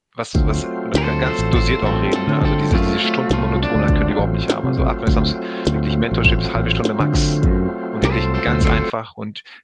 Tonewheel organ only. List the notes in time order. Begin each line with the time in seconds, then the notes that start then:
0.34 F#3 A3 C4 F4
5.06 F#3 A3 C4 F4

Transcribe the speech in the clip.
was, was ganz dosiert auch reden, ne? Also diese, diese Stundenmonotonheit können die überhaupt nicht haben. Also Abwechslungs, wirklich Mentorships, halbe Stunde max. Und wirklich ganz einfach und